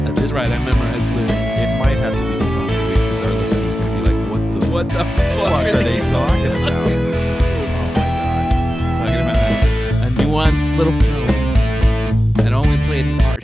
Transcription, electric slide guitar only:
1.29 E5
1.87 C5
2.14 A4
2.41 G4
2.69 A4
5.19 D5
5.30 C5
5.45 E5
5.58 D#5
5.73 D5
5.87 C5
6.01 G4
6.14 D5
6.28 C5
6.56 B4
7.96 G5
9.07 E5
9.35 E5

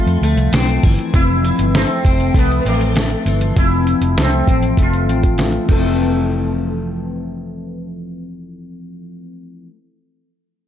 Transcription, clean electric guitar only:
Already playing: F2 F3 A3 C4
0.23 A3
0.54 C4
0.84 E3
1.14 F2
1.45 E3
1.75 A3
2.05 C4
2.35 A3
2.66 C4
2.96 A3
3.27 E3
3.57 F2
4.18 A3
4.48 C4
4.78 A3
5.09 C4
5.39 A3
5.65 F2
5.70 E3 A3
5.77 C4

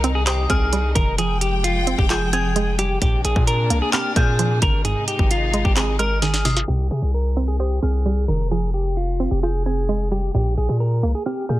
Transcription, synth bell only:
0.27 D#6
0.50 F6
2.11 G6
2.33 G#6
3.93 F6
4.17 G6
5.99 F6
6.45 D#6
7.60 D#6
7.83 F6
9.44 G6
9.66 G#6
11.26 F6
11.50 G6

